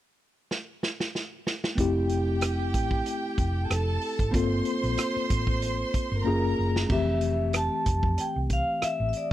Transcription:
0.51 snare
0.83 snare
1.00 snare
1.15 snare
1.47 snare
1.64 snare
1.75 fingered electric bass F1, tine electric piano A3 C4 E4, violin section G4 G5, kick, closed hi-hat
1.80 tine electric piano G4
2.09 closed hi-hat
2.41 cross-stick, closed hi-hat
2.74 fingered electric bass A1, kick, closed hi-hat
2.91 kick
3.06 closed hi-hat
3.38 fingered electric bass F1, kick, closed hi-hat
3.70 fingered electric bass F1, violin section A4 A5, cross-stick, closed hi-hat
4.01 open hi-hat
4.19 fingered electric bass G#1, kick, closed hi-hat
4.31 fingered electric bass G1, tine electric piano A#3 C4 F4, violin section C5 C6, kick, closed hi-hat
4.36 tine electric piano A4
4.65 closed hi-hat
4.83 fingered electric bass A#1, closed hi-hat
4.97 cross-stick, closed hi-hat
5.16 muted fingered electric bass stroke
5.30 fingered electric bass A1, kick, cross-stick, closed hi-hat
5.47 kick
5.62 closed hi-hat
5.94 muted fingered electric bass stroke, kick, closed hi-hat
6.11 fingered electric bass G1
6.24 fingered electric bass F#1, tine electric piano A#3 C#4 F4 G#4, violin section A#4 A#5
6.59 fingered electric bass F#1
6.76 snare
6.87 fingered electric bass F1, tine electric piano E3 A3 C4, kick, crash
6.92 tine electric piano G4, vibraphone E5
7.21 closed hi-hat
7.53 vibraphone A5, cross-stick, closed hi-hat
7.86 fingered electric bass F1, kick, cross-stick, closed hi-hat
8.03 fingered electric bass F2, kick
8.18 vibraphone G5, muted fingered electric bass stroke, closed hi-hat
8.36 fingered electric bass C2
8.50 vibraphone F5, kick, closed hi-hat
8.82 vibraphone E5, muted fingered electric bass stroke, cross-stick, closed hi-hat
9.00 fingered electric bass A1
9.09 vibraphone E5
9.13 closed hi-hat
9.17 vibraphone D5

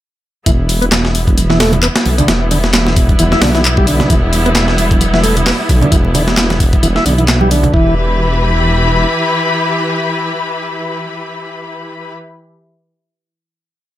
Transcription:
0.46 detuned saw bass E1, tonewheel organ E3, string section G3 B3 E4, kick, closed hi-hat, muted conga
0.69 closed hi-hat, open hi-hat
0.82 tonewheel organ B3, closed hi-hat
0.92 snare, clap, closed hi-hat, muted conga
1.05 snare
1.15 closed hi-hat, open hi-hat
1.27 kick, closed hi-hat, muted conga
1.38 closed hi-hat, high conga
1.50 tonewheel organ E3, snare
1.60 tonewheel organ A3, snare, closed hi-hat, open hi-hat
1.73 closed hi-hat, muted conga, low conga
1.83 tonewheel organ B3, clap, closed hi-hat
1.96 snare, closed hi-hat
2.05 detuned saw bass B1, open hi-hat, muted conga
2.18 tonewheel organ D3, closed hi-hat, low conga
2.28 detuned saw bass E1, tonewheel organ E3, snare, closed hi-hat
2.51 tonewheel organ D3, closed hi-hat, open hi-hat, muted conga
2.64 snare, closed hi-hat
2.73 snare, clap, closed hi-hat
2.86 snare, muted conga
2.96 kick, closed hi-hat, open hi-hat
3.09 kick, closed hi-hat
3.19 detuned saw bass E1, tonewheel organ E3, closed hi-hat
3.32 tonewheel organ E4, snare, muted conga
3.41 detuned saw bass B1, tonewheel organ D3, snare, closed hi-hat, open hi-hat
3.55 tonewheel organ E3, snare, closed hi-hat
3.64 clap, closed hi-hat, muted conga
3.77 tonewheel organ G3, kick
3.87 tonewheel organ D3, closed hi-hat, open hi-hat
4.00 snare, closed hi-hat, low conga
4.10 detuned saw bass E1, tonewheel organ E3, kick, closed hi-hat, muted conga
4.33 closed hi-hat, open hi-hat
4.46 tonewheel organ B3, closed hi-hat, muted conga
4.55 snare, clap, closed hi-hat
4.68 snare
4.78 closed hi-hat, open hi-hat
4.91 kick, closed hi-hat, muted conga
5.01 closed hi-hat, high conga
5.14 tonewheel organ E3, snare
5.23 tonewheel organ A3, closed hi-hat, open hi-hat, muted conga
5.37 closed hi-hat, low conga
5.46 tonewheel organ B3, snare, clap, closed hi-hat, open hi-hat
5.69 detuned saw bass B1, kick, closed hi-hat, open hi-hat, muted conga
5.81 tonewheel organ D3, closed hi-hat, low conga
5.92 detuned saw bass E1, tonewheel organ E3, kick, closed hi-hat
6.05 muted conga
6.14 tonewheel organ D3, closed hi-hat, open hi-hat, low conga
6.28 snare, closed hi-hat
6.37 snare, clap, closed hi-hat
6.50 snare, closed hi-hat, muted conga
6.60 kick, closed hi-hat, open hi-hat
6.73 kick, closed hi-hat
6.83 detuned saw bass E1, tonewheel organ E3, closed hi-hat, muted conga
6.96 tonewheel organ E4, snare
7.06 detuned saw bass B1, tonewheel organ D3, closed hi-hat, open hi-hat
7.18 tonewheel organ E3, closed hi-hat
7.28 snare, clap, closed hi-hat, muted conga
7.41 tonewheel organ G3, high conga
7.51 tonewheel organ D3, closed hi-hat, open hi-hat
7.63 closed hi-hat, muted conga, low conga
7.73 detuned saw bass E1, string section E3 E4 G4 B4 B5, tonewheel organ E3, kick

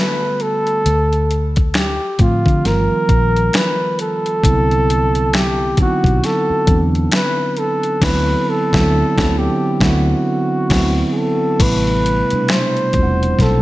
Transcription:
Already playing: tine electric piano D3 G3 A3 B3 F#4, flugelhorn B4
0.40 flugelhorn A4, closed hi-hat
0.67 closed hi-hat
0.86 fingered electric bass D2, closed hi-hat
1.13 closed hi-hat
1.31 closed hi-hat
1.56 kick, closed hi-hat
1.74 flugelhorn G4, finger snap, snare, closed hi-hat
2.19 fingered electric bass A2, tine electric piano D3 F3 A3 C4 F4, flugelhorn F4, kick, closed hi-hat
2.46 fingered electric bass D3, kick, closed hi-hat
2.65 fingered electric bass G1, tine electric piano D#3 F3 G3 B3 F4, flugelhorn A#4, snare, closed hi-hat
2.92 muted fingered electric bass stroke
3.09 fingered electric bass A#1, kick, closed hi-hat
3.36 closed hi-hat
3.53 flugelhorn B4, finger snap, snare, closed hi-hat
3.99 flugelhorn A4, closed hi-hat
4.26 closed hi-hat
4.44 fingered electric bass C2, tine electric piano D3 F#3 B3 C4 E4, kick, closed hi-hat
4.71 closed hi-hat
4.90 closed hi-hat
5.15 closed hi-hat
5.33 flugelhorn G4, finger snap, snare, closed hi-hat
5.77 tine electric piano D3 F#3 B3 C4 D#4, muted fingered electric bass stroke, kick, closed hi-hat
5.81 flugelhorn F#4
5.86 tine electric piano E4
6.04 fingered electric bass B1, kick, closed hi-hat
6.24 flugelhorn A4, snare, closed hi-hat
6.50 muted fingered electric bass stroke
6.67 fingered electric bass E2, tine electric piano D3 F#3 B3 C4 D4, kick, closed hi-hat
6.95 closed hi-hat
7.12 flugelhorn B4, finger snap, snare, closed hi-hat
7.57 flugelhorn A4, closed hi-hat
7.83 closed hi-hat
8.01 fingered electric bass D2, tine electric piano D3 F#3 B3 C4 E4, flugelhorn B4, kick, snare, crash
8.50 flugelhorn A4
8.73 fingered electric bass D2, tine electric piano D3 F#3 B3 C4 E4, kick, snare
9.18 fingered electric bass D2, tine electric piano D3 F#3 B3 C4 E4, kick, snare
9.39 flugelhorn G4
9.81 fingered electric bass D2, tine electric piano D3 F#3 B3 C4 E4, flugelhorn F#4, kick, snare
10.70 fingered electric bass D2, tine electric piano D3 F#3 B3 C4 E4, kick, snare, crash
11.12 flugelhorn G#4
11.18 flugelhorn A4
11.59 fingered electric bass A1, tine electric piano C3 G3 A3 B3 E4, flugelhorn B4, kick, closed hi-hat, crash
11.87 closed hi-hat
12.06 closed hi-hat
12.30 tine electric piano B2 C3 G3 A3 D4, muted fingered electric bass stroke, closed hi-hat
12.48 flugelhorn C5, finger snap, snare, closed hi-hat
12.77 closed hi-hat
12.93 fingered electric bass E1, tine electric piano G3 A3 C4 F4, kick, closed hi-hat
13.03 tine electric piano F#5
13.23 closed hi-hat
13.39 fingered electric bass B1, flugelhorn A4, kick, snare, closed hi-hat

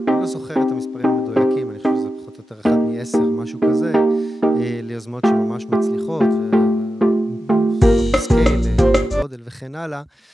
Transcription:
0.07 synth pluck C4 D#4 G4
0.56 synth pluck C4 D#4 G4
1.04 synth pluck C4 D#4 G4
1.36 synth pluck C4 D#4 G4
1.85 synth pluck C4 D#4 G4
2.65 synth pluck A#3 D#4 G4
3.14 synth pluck A#3 D#4 G4
3.62 synth pluck A#3 D#4 G4
3.94 synth pluck A#3 D#4 G4
4.43 synth pluck A#3 D#4 G4
5.23 synth pluck A3 F4 G4
5.72 synth pluck A3 F4 G4
6.20 synth pluck A3 F4 G4
6.53 synth pluck A3 F4 G4
7.01 synth pluck A3 F4 G4
7.49 synth pluck A3 F4 G4
7.82 sub bass G1, synth pluck A#3 F4 G4, soft synth lead A#4, kick, crash, shaker
7.98 shaker
8.14 cross-stick, closed hi-hat, shaker
8.30 sub bass A#1, synth pluck A#3 F4 G4, soft synth lead A#4, kick, shaker
8.46 cross-stick, shaker
8.63 shaker
8.78 sub bass G1, synth pluck A#3 F4 G4, soft synth lead C5, kick, closed hi-hat, shaker
8.94 cross-stick, shaker
9.10 sub bass G1, soft synth lead D5, shaker

